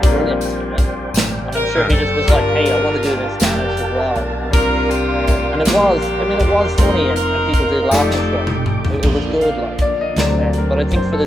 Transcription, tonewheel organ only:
0, 0, Header, 1, 2, 480
1, 0, Start_track
1, 0, Key_signature, -2, "major"
1, 0, Tempo, 750939
1, 20, Time_signature, 6, 3, 24, 8
1, 7191, End_track
2, 0, Start_track
2, 0, Title_t, "Tonewheel organ"
2, 0, Program_c, 0, 16
2, 0, Note_on_c, 0, 67, 58
2, 18, Note_on_c, 0, 74, 53
2, 20, Note_on_c, 0, 79, 60
2, 22, Note_on_c, 0, 72, 56
2, 1443, Note_off_c, 0, 74, 0
2, 1444, Note_off_c, 0, 79, 0
2, 1445, Note_off_c, 0, 72, 0
2, 1463, Note_on_c, 0, 70, 57
2, 1463, Note_on_c, 0, 81, 73
2, 1465, Note_on_c, 0, 77, 54
2, 2869, Note_off_c, 0, 67, 0
2, 2885, Note_off_c, 0, 81, 0
2, 2897, Note_on_c, 0, 84, 74
2, 2899, Note_on_c, 0, 74, 57
2, 4323, Note_off_c, 0, 74, 0
2, 4333, Note_on_c, 0, 63, 60
2, 5034, Note_off_c, 0, 70, 0
2, 5035, Note_off_c, 0, 77, 0
2, 5036, Note_off_c, 0, 84, 0
2, 5051, Note_on_c, 0, 69, 64
2, 5054, Note_on_c, 0, 79, 59
2, 5054, Note_on_c, 0, 86, 70
2, 5762, Note_off_c, 0, 63, 0
2, 5768, Note_off_c, 0, 69, 0
2, 5769, Note_off_c, 0, 79, 0
2, 5769, Note_off_c, 0, 86, 0
2, 5778, Note_on_c, 0, 74, 53
2, 5780, Note_on_c, 0, 65, 47
2, 5781, Note_on_c, 0, 58, 51
2, 5783, Note_on_c, 0, 62, 45
2, 6492, Note_off_c, 0, 74, 0
2, 6493, Note_off_c, 0, 65, 0
2, 6494, Note_off_c, 0, 58, 0
2, 6508, Note_on_c, 0, 54, 58
2, 6508, Note_on_c, 0, 72, 61
2, 6511, Note_on_c, 0, 66, 55
2, 7191, Note_off_c, 0, 54, 0
2, 7191, Note_off_c, 0, 62, 0
2, 7191, Note_off_c, 0, 66, 0
2, 7191, Note_off_c, 0, 72, 0
2, 7191, End_track
0, 0, End_of_file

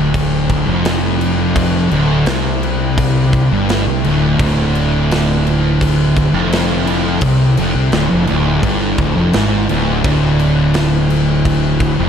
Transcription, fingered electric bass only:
0, 0, Header, 1, 2, 480
1, 0, Start_track
1, 0, Key_signature, -1, "minor"
1, 0, Tempo, 706714
1, 1063, Time_signature, 4, 2, 24, 8
1, 8205, End_track
2, 0, Start_track
2, 0, Title_t, "Fingered electric bass"
2, 0, Program_c, 0, 33
2, 0, Note_on_c, 0, 26, 89
2, 435, Note_off_c, 0, 26, 0
2, 466, Note_on_c, 0, 29, 101
2, 1279, Note_off_c, 0, 29, 0
2, 1301, Note_on_c, 0, 26, 89
2, 1526, Note_off_c, 0, 26, 0
2, 1542, Note_on_c, 0, 36, 88
2, 2357, Note_off_c, 0, 36, 0
2, 2392, Note_on_c, 0, 31, 93
2, 2612, Note_off_c, 0, 31, 0
2, 2626, Note_on_c, 0, 36, 108
2, 2737, Note_off_c, 0, 36, 0
2, 2748, Note_on_c, 0, 26, 106
2, 2970, Note_off_c, 0, 26, 0
2, 2986, Note_on_c, 0, 26, 103
2, 4279, Note_off_c, 0, 26, 0
2, 4300, Note_on_c, 0, 29, 94
2, 4876, Note_off_c, 0, 29, 0
2, 4903, Note_on_c, 0, 36, 91
2, 5127, Note_off_c, 0, 36, 0
2, 5152, Note_on_c, 0, 29, 88
2, 5261, Note_off_c, 0, 29, 0
2, 5264, Note_on_c, 0, 36, 105
2, 5376, Note_off_c, 0, 36, 0
2, 5390, Note_on_c, 0, 26, 100
2, 5500, Note_off_c, 0, 26, 0
2, 5517, Note_on_c, 0, 29, 95
2, 5623, Note_off_c, 0, 29, 0
2, 5640, Note_on_c, 0, 26, 101
2, 5856, Note_off_c, 0, 26, 0
2, 5862, Note_on_c, 0, 31, 100
2, 6087, Note_off_c, 0, 31, 0
2, 6106, Note_on_c, 0, 26, 101
2, 6217, Note_off_c, 0, 26, 0
2, 6228, Note_on_c, 0, 29, 98
2, 6338, Note_off_c, 0, 29, 0
2, 6352, Note_on_c, 0, 32, 105
2, 6572, Note_off_c, 0, 32, 0
2, 6594, Note_on_c, 0, 26, 100
2, 6813, Note_off_c, 0, 26, 0
2, 6822, Note_on_c, 0, 26, 92
2, 8114, Note_off_c, 0, 26, 0
2, 8150, Note_on_c, 0, 29, 97
2, 8205, Note_off_c, 0, 29, 0
2, 8205, End_track
0, 0, End_of_file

